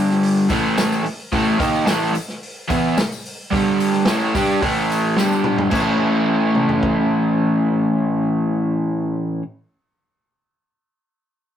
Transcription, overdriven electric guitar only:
0.00 0.48 G2 loud
0.00 0.48 D3 loud
0.00 0.49 G3 loud
0.49 1.02 A2 loud
0.49 1.04 E3 loud
0.49 1.04 A3 loud
1.04 muted overdriven electric guitar stroke medium
1.32 1.57 A2 loud
1.32 1.59 E3 loud
1.32 1.60 A3 loud
1.58 1.85 D#3 loud
1.58 1.86 A#3 loud
1.58 1.87 D#4 loud
1.85 2.13 A2 loud
1.85 2.14 E3 loud
1.85 2.14 A3 loud
2.14 muted overdriven electric guitar stroke medium
2.68 2.96 E3 loud
2.68 2.96 B3 loud
2.68 2.97 E4 loud
3.51 4.06 G2 medium
3.51 4.06 D3 loud
3.51 4.07 G3 loud
4.07 4.34 A2 loud
4.07 4.34 E3 loud
4.07 4.35 A3 loud
4.34 4.62 G3 loud
4.34 4.62 D4 medium
4.34 4.62 G4 loud
4.61 5.16 A2 medium
4.61 5.17 E3 loud
4.61 5.17 A3 loud
5.16 5.71 G2 loud
5.16 5.70 D3 loud
5.16 5.71 G3 loud
5.70 9.41 A2 medium
5.70 9.42 E3 loud
5.70 9.42 A3 loud
5.70 9.43 C#4 loud
5.75 9.44 E4 loud

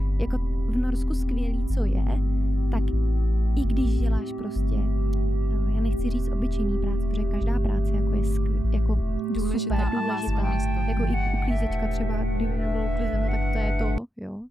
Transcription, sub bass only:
0.00 0.23 G1 medium
0.26 1.66 E1 loud
1.69 2.89 G1 loud
2.92 3.61 A1 loud
3.63 3.81 G1 loud
3.84 3.97 A1 loud
3.99 4.17 A1 loud
4.55 5.94 G1 loud
5.98 7.37 E1 medium
7.41 8.60 G1 loud
8.64 8.99 A1 loud
8.99 9.17 E1 medium
9.35 9.53 E1 medium
9.71 9.88 A1 loud
10.27 11.66 G1 loud
11.69 13.08 E1 medium
13.12 13.98 G1 loud

